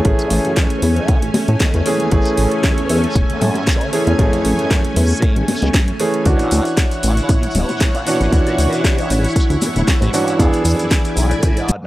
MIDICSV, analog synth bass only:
0, 0, Header, 1, 2, 480
1, 0, Start_track
1, 0, Key_signature, 3, "major"
1, 0, Tempo, 517241
1, 48, Time_signature, 4, 2, 24, 8
1, 10872, End_track
2, 0, Start_track
2, 0, Title_t, "Analog synth bass"
2, 0, Program_c, 0, 38
2, 47, Note_on_c, 0, 33, 92
2, 129, Note_off_c, 0, 33, 0
2, 287, Note_on_c, 0, 33, 75
2, 369, Note_off_c, 0, 33, 0
2, 766, Note_on_c, 0, 40, 94
2, 925, Note_off_c, 0, 40, 0
2, 1139, Note_on_c, 0, 33, 85
2, 1208, Note_off_c, 0, 33, 0
2, 1377, Note_on_c, 0, 45, 98
2, 1447, Note_off_c, 0, 45, 0
2, 1619, Note_on_c, 0, 40, 91
2, 1688, Note_off_c, 0, 40, 0
2, 1968, Note_on_c, 0, 33, 98
2, 2050, Note_off_c, 0, 33, 0
2, 2209, Note_on_c, 0, 33, 77
2, 2290, Note_off_c, 0, 33, 0
2, 2689, Note_on_c, 0, 40, 90
2, 2847, Note_off_c, 0, 40, 0
2, 2927, Note_on_c, 0, 28, 78
2, 3009, Note_off_c, 0, 28, 0
2, 3168, Note_on_c, 0, 45, 88
2, 3250, Note_off_c, 0, 45, 0
2, 3779, Note_on_c, 0, 40, 91
2, 3848, Note_off_c, 0, 40, 0
2, 3887, Note_on_c, 0, 33, 98
2, 3969, Note_off_c, 0, 33, 0
2, 4129, Note_on_c, 0, 33, 79
2, 4210, Note_off_c, 0, 33, 0
2, 4605, Note_on_c, 0, 40, 95
2, 4765, Note_off_c, 0, 40, 0
2, 4976, Note_on_c, 0, 33, 83
2, 5046, Note_off_c, 0, 33, 0
2, 5219, Note_on_c, 0, 37, 88
2, 5288, Note_off_c, 0, 37, 0
2, 5808, Note_on_c, 0, 38, 100
2, 5890, Note_off_c, 0, 38, 0
2, 6049, Note_on_c, 0, 38, 76
2, 6130, Note_off_c, 0, 38, 0
2, 6528, Note_on_c, 0, 33, 90
2, 6686, Note_off_c, 0, 33, 0
2, 6766, Note_on_c, 0, 33, 76
2, 6849, Note_off_c, 0, 33, 0
2, 7007, Note_on_c, 0, 26, 84
2, 7089, Note_off_c, 0, 26, 0
2, 7617, Note_on_c, 0, 33, 91
2, 7687, Note_off_c, 0, 33, 0
2, 7725, Note_on_c, 0, 38, 90
2, 7808, Note_off_c, 0, 38, 0
2, 7965, Note_on_c, 0, 38, 77
2, 8048, Note_off_c, 0, 38, 0
2, 8446, Note_on_c, 0, 33, 93
2, 8605, Note_off_c, 0, 33, 0
2, 8814, Note_on_c, 0, 38, 82
2, 8885, Note_off_c, 0, 38, 0
2, 9056, Note_on_c, 0, 26, 99
2, 9126, Note_off_c, 0, 26, 0
2, 9295, Note_on_c, 0, 33, 96
2, 9366, Note_off_c, 0, 33, 0
2, 9647, Note_on_c, 0, 40, 91
2, 9729, Note_off_c, 0, 40, 0
2, 9884, Note_on_c, 0, 40, 78
2, 9968, Note_off_c, 0, 40, 0
2, 10367, Note_on_c, 0, 35, 95
2, 10525, Note_off_c, 0, 35, 0
2, 10606, Note_on_c, 0, 38, 78
2, 10689, Note_off_c, 0, 38, 0
2, 10872, End_track
0, 0, End_of_file